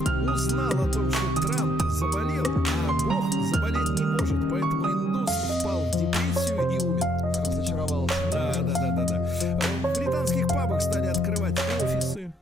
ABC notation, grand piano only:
X:1
M:4/4
L:1/8
Q:1/4=138
K:Ebmix
V:1 name="Grand piano"
f' e'3 z d' e' z | e' d'3 z c' b2 | f' e'3 z d' e' z | f e3 z d c2 |
f e3 z d e z | f e3 z d c2 | f e3 z d e z |]